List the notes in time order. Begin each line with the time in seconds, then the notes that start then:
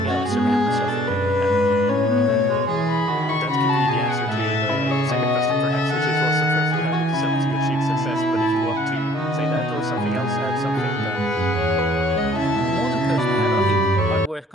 Already playing: F#2
0.08 C#4 F#4
0.28 G#2 B3 G#4
0.68 B2 D4
0.87 A4
1.08 F#2 B4
1.48 G#2
1.88 A2 C#4 C#5
2.08 B3
2.28 B2 A3
2.48 G#3
2.68 E3 G#4
2.88 B5
3.08 D#3 F#4
3.28 E4 C#6
3.48 C#3 F#4 B5
3.69 A5
3.88 B2 G#4 G#5
4.10 F#5
4.29 A2 A4 E5
4.69 C#3 E4
4.89 G#4 C#5
5.10 B2 F#4 D#5
5.50 C#3 A4
5.72 E5
5.91 D#3 F#5
6.72 E3 G#4 G#5
6.92 F#4
7.13 C#3 E4
7.33 D#4
7.54 C#3 E4 G#5
7.75 A5
7.95 B2
8.15 B5
8.36 A2 A5
8.57 G#5
8.76 C#3 F#5
8.97 E5
9.16 D#3 D#4 F#4 D#5
9.35 C#4
9.56 B2 D#4
9.76 E4 B4
9.96 G#2 D#4 G#4 G#5
10.16 B2
10.57 C#3
10.76 B2 G#4 A4 F#5
10.97 A2
11.17 G#2 B4
11.37 F#2
11.56 E2 C#5
11.78 B4
11.97 C#5
12.17 C#2 D#5
12.36 C#3 E4 E5 A5
12.57 B2
12.97 C#3
13.17 B2 F#4 D5 B5
13.37 A2
13.58 G2 G4
13.77 F#2
13.98 E2 A4 C#5 C#6